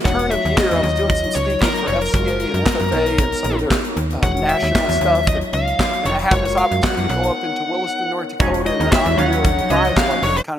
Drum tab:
HH |xxxx-xxxxxxx-xxx|xxxx-xxxxxxx-xxx|xxxx-xxxxxxx-xxx|xxxx-xxx--------|
CP |----x-------x---|----x-------x---|----x-------x---|----x-----------|
SD |----o-------o---|----o-------o---|----o-------o---|----o-----------|
BD |o---o---o---o---|o---o---o---o---|o---o---o---o---|o---o-----------|

HH |xxxx-xxxxxxx-xox|
CP |----x-------x---|
SD |----o-------o---|
BD |o---o---o---o---|